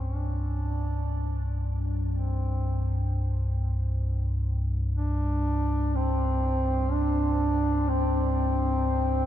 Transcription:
0, 0, Header, 1, 3, 480
1, 0, Start_track
1, 0, Tempo, 500000
1, 8895, End_track
2, 0, Start_track
2, 0, Title_t, "Duduk"
2, 0, Program_c, 0, 69
2, 0, Note_on_c, 0, 60, 79
2, 137, Note_on_c, 0, 62, 96
2, 151, Note_off_c, 0, 60, 0
2, 1747, Note_off_c, 0, 62, 0
2, 2010, Note_on_c, 0, 60, 76
2, 2887, Note_off_c, 0, 60, 0
2, 4767, Note_on_c, 0, 62, 97
2, 5711, Note_on_c, 0, 60, 98
2, 5725, Note_off_c, 0, 62, 0
2, 6637, Note_on_c, 0, 62, 93
2, 6651, Note_off_c, 0, 60, 0
2, 7565, Note_on_c, 0, 60, 89
2, 7579, Note_off_c, 0, 62, 0
2, 8895, Note_off_c, 0, 60, 0
2, 8895, End_track
3, 0, Start_track
3, 0, Title_t, "Synth drone"
3, 0, Program_c, 1, 95
3, 0, Note_on_c, 1, 36, 65
3, 0, Note_on_c, 1, 43, 62
3, 8895, Note_off_c, 1, 36, 0
3, 8895, Note_off_c, 1, 43, 0
3, 8895, End_track
0, 0, End_of_file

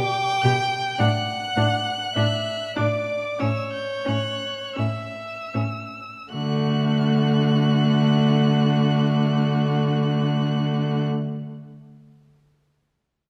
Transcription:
0, 0, Header, 1, 5, 480
1, 0, Start_track
1, 0, Key_signature, 2, "major"
1, 0, Tempo, 1102941
1, 430, Time_signature, 4, 2, 24, 8
1, 430, Tempo, 1174168
1, 910, Tempo, 1244813
1, 1390, Tempo, 1376147
1, 1870, Tempo, 1530612
1, 2830, Tempo, 1485149
1, 4592, End_track
2, 0, Start_track
2, 0, Title_t, "Violin"
2, 0, Program_c, 0, 40
2, 0, Note_on_c, 0, 86, 99
2, 182, Note_on_c, 0, 91, 80
2, 189, Note_off_c, 0, 86, 0
2, 423, Note_off_c, 0, 91, 0
2, 425, Note_on_c, 0, 90, 84
2, 1142, Note_on_c, 0, 86, 68
2, 1148, Note_off_c, 0, 90, 0
2, 1388, Note_on_c, 0, 88, 72
2, 1393, Note_off_c, 0, 86, 0
2, 1501, Note_off_c, 0, 88, 0
2, 1503, Note_on_c, 0, 91, 65
2, 1625, Note_on_c, 0, 90, 76
2, 1630, Note_off_c, 0, 91, 0
2, 1864, Note_off_c, 0, 90, 0
2, 1866, Note_on_c, 0, 88, 61
2, 2344, Note_off_c, 0, 88, 0
2, 2355, Note_on_c, 0, 90, 68
2, 3865, Note_off_c, 0, 90, 0
2, 4592, End_track
3, 0, Start_track
3, 0, Title_t, "Violin"
3, 0, Program_c, 1, 40
3, 0, Note_on_c, 1, 79, 82
3, 433, Note_on_c, 1, 78, 69
3, 439, Note_off_c, 1, 79, 0
3, 905, Note_off_c, 1, 78, 0
3, 908, Note_on_c, 1, 76, 65
3, 1140, Note_off_c, 1, 76, 0
3, 1146, Note_on_c, 1, 74, 60
3, 1387, Note_on_c, 1, 73, 53
3, 1393, Note_off_c, 1, 74, 0
3, 1871, Note_on_c, 1, 76, 44
3, 1875, Note_off_c, 1, 73, 0
3, 2112, Note_off_c, 1, 76, 0
3, 2356, Note_on_c, 1, 66, 43
3, 3866, Note_off_c, 1, 66, 0
3, 4592, End_track
4, 0, Start_track
4, 0, Title_t, "Viola"
4, 0, Program_c, 2, 41
4, 188, Note_on_c, 2, 67, 51
4, 223, Note_off_c, 2, 67, 0
4, 429, Note_on_c, 2, 62, 54
4, 462, Note_off_c, 2, 62, 0
4, 668, Note_on_c, 2, 62, 51
4, 700, Note_off_c, 2, 62, 0
4, 908, Note_on_c, 2, 62, 49
4, 939, Note_off_c, 2, 62, 0
4, 1141, Note_on_c, 2, 62, 54
4, 1172, Note_off_c, 2, 62, 0
4, 1383, Note_on_c, 2, 61, 50
4, 1411, Note_off_c, 2, 61, 0
4, 1615, Note_on_c, 2, 61, 47
4, 1643, Note_off_c, 2, 61, 0
4, 1860, Note_on_c, 2, 61, 36
4, 1886, Note_off_c, 2, 61, 0
4, 2108, Note_on_c, 2, 61, 36
4, 2133, Note_off_c, 2, 61, 0
4, 2353, Note_on_c, 2, 57, 51
4, 3863, Note_off_c, 2, 57, 0
4, 4592, End_track
5, 0, Start_track
5, 0, Title_t, "Cello"
5, 0, Program_c, 3, 42
5, 191, Note_on_c, 3, 47, 68
5, 226, Note_off_c, 3, 47, 0
5, 432, Note_on_c, 3, 45, 66
5, 465, Note_off_c, 3, 45, 0
5, 666, Note_on_c, 3, 45, 60
5, 699, Note_off_c, 3, 45, 0
5, 912, Note_on_c, 3, 45, 62
5, 942, Note_off_c, 3, 45, 0
5, 1148, Note_on_c, 3, 45, 50
5, 1179, Note_off_c, 3, 45, 0
5, 1393, Note_on_c, 3, 45, 54
5, 1421, Note_off_c, 3, 45, 0
5, 1623, Note_on_c, 3, 45, 45
5, 1651, Note_off_c, 3, 45, 0
5, 1870, Note_on_c, 3, 45, 47
5, 1895, Note_off_c, 3, 45, 0
5, 2110, Note_on_c, 3, 45, 45
5, 2135, Note_off_c, 3, 45, 0
5, 2355, Note_on_c, 3, 50, 57
5, 3865, Note_off_c, 3, 50, 0
5, 4592, End_track
0, 0, End_of_file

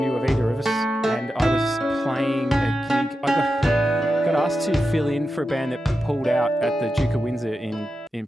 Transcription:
0, 0, Header, 1, 4, 480
1, 0, Start_track
1, 0, Tempo, 744417
1, 2341, Time_signature, 12, 3, 24, 8
1, 5205, End_track
2, 0, Start_track
2, 0, Title_t, "Steel-string acoustic guitar"
2, 0, Program_c, 0, 25
2, 0, Note_on_c, 0, 61, 62
2, 0, Note_on_c, 0, 64, 62
2, 0, Note_on_c, 0, 69, 65
2, 188, Note_on_c, 0, 45, 76
2, 616, Note_off_c, 0, 45, 0
2, 675, Note_off_c, 0, 64, 0
2, 677, Note_on_c, 0, 67, 59
2, 909, Note_on_c, 0, 45, 77
2, 1150, Note_off_c, 0, 61, 0
2, 1163, Note_on_c, 0, 61, 57
2, 1337, Note_off_c, 0, 45, 0
2, 1383, Note_off_c, 0, 61, 0
2, 1391, Note_on_c, 0, 61, 66
2, 1624, Note_on_c, 0, 45, 72
2, 2054, Note_off_c, 0, 45, 0
2, 2098, Note_off_c, 0, 67, 0
2, 2106, Note_on_c, 0, 67, 61
2, 2315, Note_off_c, 0, 67, 0
2, 2317, Note_off_c, 0, 61, 0
2, 2318, Note_off_c, 0, 69, 0
2, 2344, Note_on_c, 0, 40, 74
2, 2347, Note_on_c, 0, 52, 61
2, 2350, Note_on_c, 0, 62, 66
2, 2354, Note_on_c, 0, 64, 64
2, 2362, Note_on_c, 0, 68, 69
2, 2584, Note_off_c, 0, 62, 0
2, 2591, Note_on_c, 0, 62, 63
2, 2775, Note_off_c, 0, 40, 0
2, 2812, Note_off_c, 0, 68, 0
2, 2819, Note_on_c, 0, 68, 64
2, 3047, Note_on_c, 0, 40, 71
2, 3486, Note_off_c, 0, 40, 0
2, 3534, Note_off_c, 0, 64, 0
2, 3537, Note_on_c, 0, 64, 59
2, 3779, Note_on_c, 0, 40, 76
2, 4017, Note_off_c, 0, 62, 0
2, 4025, Note_on_c, 0, 62, 54
2, 4212, Note_off_c, 0, 40, 0
2, 4260, Note_off_c, 0, 68, 0
2, 4273, Note_on_c, 0, 68, 66
2, 4510, Note_on_c, 0, 40, 71
2, 4937, Note_off_c, 0, 40, 0
2, 4975, Note_off_c, 0, 64, 0
2, 4978, Note_on_c, 0, 64, 57
2, 5193, Note_off_c, 0, 62, 0
2, 5197, Note_off_c, 0, 68, 0
2, 5205, Note_off_c, 0, 52, 0
2, 5205, Note_off_c, 0, 64, 0
2, 5205, End_track
3, 0, Start_track
3, 0, Title_t, "Resonator guitar played with a steel bar"
3, 0, Program_c, 1, 25
3, 422, Note_on_c, 1, 57, 90
3, 660, Note_off_c, 1, 57, 0
3, 668, Note_on_c, 1, 57, 82
3, 732, Note_off_c, 1, 57, 0
3, 915, Note_on_c, 1, 64, 98
3, 1617, Note_off_c, 1, 64, 0
3, 1619, Note_on_c, 1, 61, 91
3, 1861, Note_off_c, 1, 61, 0
3, 1869, Note_on_c, 1, 61, 88
3, 1933, Note_off_c, 1, 61, 0
3, 2110, Note_on_c, 1, 61, 95
3, 2342, Note_off_c, 1, 61, 0
3, 2344, Note_on_c, 1, 59, 84
3, 3277, Note_off_c, 1, 59, 0
3, 5205, End_track
4, 0, Start_track
4, 0, Title_t, "Drums"
4, 181, Note_on_c, 9, 36, 67
4, 245, Note_off_c, 9, 36, 0
4, 901, Note_on_c, 9, 36, 67
4, 966, Note_off_c, 9, 36, 0
4, 1620, Note_on_c, 9, 36, 64
4, 1685, Note_off_c, 9, 36, 0
4, 2339, Note_on_c, 9, 36, 68
4, 2403, Note_off_c, 9, 36, 0
4, 3058, Note_on_c, 9, 36, 70
4, 3122, Note_off_c, 9, 36, 0
4, 3777, Note_on_c, 9, 36, 66
4, 3841, Note_off_c, 9, 36, 0
4, 4497, Note_on_c, 9, 36, 59
4, 4562, Note_off_c, 9, 36, 0
4, 5205, End_track
0, 0, End_of_file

